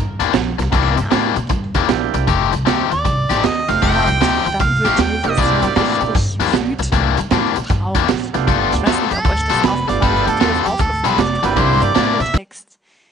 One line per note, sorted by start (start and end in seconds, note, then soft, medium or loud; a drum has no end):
0.00 0.18 G2 medium
0.20 0.33 E2 medium
0.20 0.32 C3 medium
0.20 0.33 E3 medium
0.20 0.33 A#3 medium
0.20 0.34 D4 medium
0.20 closed hi-hat medium
0.33 0.57 A#1 medium
0.33 muted overdriven electric guitar stroke soft
0.33 snare loud
0.33 closed hi-hat medium
0.58 0.71 C2 medium
0.58 muted overdriven electric guitar stroke soft
0.58 snare soft
0.58 closed hi-hat medium
0.72 0.95 C2 medium
0.72 0.97 C3 medium
0.72 0.96 E3 medium
0.72 0.96 A#3 medium
0.72 0.96 D4 medium
0.72 kick loud
0.72 closed hi-hat medium
0.97 1.10 G2 medium
0.97 muted overdriven electric guitar stroke soft
0.97 closed hi-hat medium
1.11 1.34 A2 medium
1.11 1.36 C3 medium
1.11 1.35 E3 medium
1.11 1.35 A#3 medium
1.11 1.35 D4 medium
1.11 snare medium
1.11 closed hi-hat medium
1.36 1.49 A#2 medium
1.36 muted overdriven electric guitar stroke soft
1.36 closed hi-hat medium
1.49 1.73 G2 medium
1.49 muted overdriven electric guitar stroke soft
1.49 kick loud
1.49 closed hi-hat medium
1.74 1.87 E2 medium
1.74 1.88 C3 medium
1.74 1.88 E3 medium
1.74 1.88 A#3 medium
1.74 1.88 D4 medium
1.74 kick medium
1.74 snare soft
1.74 closed hi-hat medium
1.88 2.12 A#1 medium
1.88 2.27 A#3 medium
1.88 2.28 C4 medium
1.88 2.28 D4 medium
1.88 2.28 E4 medium
1.88 2.28 G4 medium
1.88 muted overdriven electric guitar stroke soft
1.88 snare loud
1.88 closed hi-hat medium
2.14 2.27 C2 medium
2.14 muted overdriven electric guitar stroke soft
2.14 closed hi-hat medium
2.27 2.50 F1 medium
2.27 2.52 F3 medium
2.27 2.52 A3 medium
2.27 2.52 D#4 medium
2.27 2.52 G4 medium
2.27 kick medium
2.27 closed hi-hat medium
2.53 2.66 C2 medium
2.53 muted overdriven electric guitar stroke soft
2.53 closed hi-hat medium
2.65 2.89 D2 medium
2.65 2.91 F3 medium
2.65 2.91 A3 medium
2.65 2.90 D#4 medium
2.65 2.90 G4 medium
2.65 snare medium
2.65 closed hi-hat medium
2.91 3.04 D#2 medium
2.91 3.46 D5 medium
2.91 muted overdriven electric guitar stroke soft
2.91 closed hi-hat medium
3.05 3.28 C2 medium
3.05 muted overdriven electric guitar stroke soft
3.05 kick loud
3.05 closed hi-hat medium
3.30 3.43 A1 medium
3.30 3.43 F3 medium
3.30 3.43 A3 medium
3.30 3.43 D#4 medium
3.30 3.44 G4 medium
3.30 snare soft
3.30 closed hi-hat medium
3.43 3.66 D#2 medium
3.43 3.71 D#5 medium
3.43 muted overdriven electric guitar stroke soft
3.43 snare loud
3.43 closed hi-hat medium
3.68 3.81 F1 medium
3.68 4.19 A3 medium
3.68 4.19 C4 medium
3.68 4.19 D#4 medium
3.68 4.20 F4 medium
3.68 4.20 G4 medium
3.68 3.83 F5 medium
3.68 muted overdriven electric guitar stroke soft
3.68 snare soft
3.68 closed hi-hat medium
3.82 4.05 F1 medium
3.82 4.07 F3 medium
3.82 4.07 A3 medium
3.82 4.07 D#4 medium
3.82 4.07 G4 medium
3.82 4.56 G5 loud
3.82 kick loud
3.82 closed hi-hat medium
4.07 4.20 C2 medium
4.07 muted overdriven electric guitar stroke soft
4.07 closed hi-hat medium
4.21 4.44 D2 medium
4.21 4.46 F3 medium
4.21 4.46 A3 medium
4.21 4.45 D#4 medium
4.21 4.45 G4 medium
4.21 snare medium
4.21 closed hi-hat medium
4.45 4.58 D#2 medium
4.45 muted overdriven electric guitar stroke soft
4.45 closed hi-hat medium
4.60 4.83 C2 medium
4.60 5.02 F5 loud
4.60 muted overdriven electric guitar stroke soft
4.60 kick loud
4.60 closed hi-hat medium
4.84 4.97 A1 medium
4.84 4.99 F3 medium
4.84 4.99 A3 medium
4.84 4.99 D#4 medium
4.84 4.99 G4 medium
4.84 snare soft
4.84 closed hi-hat medium
4.98 5.21 D#2 medium
4.98 5.27 G5 medium
4.98 muted overdriven electric guitar stroke soft
4.98 snare loud
4.98 closed hi-hat medium
5.23 5.37 F1 medium
5.23 5.73 A#3 medium
5.23 5.73 C4 medium
5.23 5.74 D4 medium
5.23 5.74 E4 medium
5.23 5.74 G4 medium
5.23 5.42 D#5 medium
5.23 muted overdriven electric guitar stroke soft
5.23 closed hi-hat medium
5.37 5.60 C2 medium
5.37 5.63 C3 medium
5.37 5.62 E3 medium
5.37 5.61 A#3 medium
5.37 5.61 D4 medium
5.37 6.17 D5 medium
5.37 kick loud
5.37 closed hi-hat medium
5.62 5.75 G2 medium
5.62 muted overdriven electric guitar stroke soft
5.62 snare soft
5.62 closed hi-hat medium
5.76 5.99 A2 medium
5.76 6.01 C3 medium
5.76 6.00 E3 medium
5.76 6.00 A#3 medium
5.76 6.00 D4 medium
5.76 snare medium
5.76 closed hi-hat medium
6.01 6.14 A#2 medium
6.01 6.13 A#3 medium
6.01 6.14 C4 medium
6.01 6.14 D4 medium
6.01 6.14 E4 medium
6.01 6.15 G4 medium
6.01 muted overdriven electric guitar stroke soft
6.01 closed hi-hat medium
6.15 6.38 G2 medium
6.15 muted overdriven electric guitar stroke soft
6.15 kick loud
6.15 closed hi-hat medium
6.39 6.52 E2 medium
6.39 6.53 C3 medium
6.39 6.53 E3 medium
6.39 6.53 A#3 medium
6.39 6.54 D4 medium
6.39 snare soft
6.39 closed hi-hat medium
6.53 6.76 A#1 medium
6.53 muted overdriven electric guitar stroke soft
6.53 snare loud
6.53 closed hi-hat medium
6.78 6.91 C2 medium
6.78 muted overdriven electric guitar stroke soft
6.78 closed hi-hat medium
6.92 7.15 C2 medium
6.92 7.17 C3 medium
6.92 7.17 E3 medium
6.92 7.18 A#3 medium
6.92 7.17 D4 medium
6.92 kick medium
6.92 closed hi-hat medium
7.17 7.30 G2 medium
7.17 muted overdriven electric guitar stroke soft
7.17 closed hi-hat medium
7.31 7.54 A2 medium
7.31 7.56 C3 medium
7.31 7.56 E3 medium
7.31 7.56 A#3 medium
7.31 7.55 D4 medium
7.31 snare medium
7.31 closed hi-hat medium
7.56 7.69 A#2 medium
7.56 muted overdriven electric guitar stroke soft
7.56 closed hi-hat medium
7.69 7.92 G2 medium
7.69 muted overdriven electric guitar stroke soft
7.69 kick loud
7.69 closed hi-hat medium
7.95 8.07 E2 medium
7.95 8.08 C3 medium
7.95 8.08 E3 medium
7.95 8.08 A#3 medium
7.95 8.08 D4 medium
7.95 kick medium
7.95 snare soft
7.95 closed hi-hat medium
8.08 8.32 A#1 medium
8.08 muted overdriven electric guitar stroke soft
8.08 snare loud
8.08 closed hi-hat medium
8.33 8.47 C2 medium
8.33 8.83 A3 medium
8.33 8.84 B3 medium
8.33 8.84 D4 medium
8.33 8.84 F4 medium
8.33 8.84 G4 medium
8.33 muted overdriven electric guitar stroke soft
8.33 snare soft
8.33 closed hi-hat medium
8.47 8.70 G1 medium
8.47 8.72 G3 medium
8.47 8.72 B3 medium
8.47 8.72 F4 medium
8.47 8.72 A4 medium
8.47 kick loud
8.47 closed hi-hat medium
8.72 8.85 D2 medium
8.72 muted overdriven electric guitar stroke soft
8.72 closed hi-hat medium
8.86 9.09 E2 medium
8.86 9.11 G3 medium
8.86 9.11 B3 medium
8.86 9.11 F4 medium
8.86 9.10 A4 medium
8.86 snare loud
8.86 closed hi-hat medium
9.11 9.24 F2 medium
9.11 9.61 A4 medium
9.11 muted overdriven electric guitar stroke soft
9.11 closed hi-hat medium
9.25 9.47 D2 medium
9.25 muted overdriven electric guitar stroke soft
9.25 kick loud
9.25 closed hi-hat medium
9.49 9.63 B1 medium
9.49 9.62 G3 medium
9.49 9.63 B3 medium
9.49 9.63 F4 medium
9.49 9.63 A4 medium
9.49 snare soft
9.49 closed hi-hat medium
9.63 9.87 F1 medium
9.63 9.87 B4 medium
9.63 muted overdriven electric guitar stroke soft
9.63 snare loud
9.63 closed hi-hat medium
9.88 10.02 G1 medium
9.88 10.38 A3 medium
9.88 10.38 B3 medium
9.88 10.39 D4 medium
9.88 10.39 F4 medium
9.88 10.39 G4 medium
9.88 10.06 D5 medium
9.88 muted overdriven electric guitar stroke soft
9.88 snare soft
9.88 closed hi-hat medium
10.02 10.25 G1 medium
10.02 10.27 G3 medium
10.02 10.26 B3 medium
10.02 10.26 F4 medium
10.02 10.25 A4 medium
10.02 10.28 B4 medium
10.02 kick loud
10.02 closed hi-hat medium
10.27 10.40 D2 medium
10.27 10.64 A4 medium
10.27 muted overdriven electric guitar stroke soft
10.27 closed hi-hat medium
10.40 10.64 E2 medium
10.40 10.65 G3 medium
10.40 10.66 B3 medium
10.40 10.65 F4 medium
10.40 10.65 A4 medium
10.40 snare loud
10.40 closed hi-hat medium
10.66 10.78 F2 medium
10.66 10.80 G4 medium
10.66 muted overdriven electric guitar stroke soft
10.66 closed hi-hat medium
10.79 11.02 D2 medium
10.79 11.08 A4 medium
10.79 muted overdriven electric guitar stroke soft
10.79 kick medium
10.79 closed hi-hat medium
11.03 11.17 B1 medium
11.03 11.17 G3 medium
11.03 11.17 B3 medium
11.03 11.18 F4 medium
11.03 11.18 A4 medium
11.03 11.23 B4 medium
11.03 snare soft
11.03 closed hi-hat medium
11.18 11.41 F1 medium
11.18 11.48 D5 medium
11.18 muted overdriven electric guitar stroke soft
11.18 snare loud
11.18 closed hi-hat medium
11.43 11.56 G1 medium
11.43 11.93 A#3 medium
11.43 11.93 C4 medium
11.43 11.94 D4 medium
11.43 11.94 E4 medium
11.43 11.94 G4 medium
11.43 11.60 B4 medium
11.43 muted overdriven electric guitar stroke soft
11.43 snare soft
11.43 closed hi-hat medium
11.56 11.79 C2 medium
11.56 11.82 C3 medium
11.56 11.81 A#3 medium
11.56 11.80 D4 medium
11.56 11.80 E4 medium
11.56 11.85 C5 loud
11.56 kick loud
11.56 closed hi-hat medium
11.81 11.94 G2 medium
11.81 12.23 D5 loud
11.81 muted overdriven electric guitar stroke soft
11.81 closed hi-hat medium
11.95 12.18 A2 medium
11.95 12.20 C3 medium
11.95 12.19 A#3 medium
11.95 12.19 D4 medium
11.95 12.18 E4 medium
11.95 snare loud
11.95 closed hi-hat medium
12.20 12.33 A#2 medium
12.20 12.35 E5 medium
12.20 muted overdriven electric guitar stroke soft
12.20 closed hi-hat medium
12.34 12.38 G2 medium
12.34 muted overdriven electric guitar stroke soft
12.34 kick medium
12.34 snare soft
12.34 closed hi-hat medium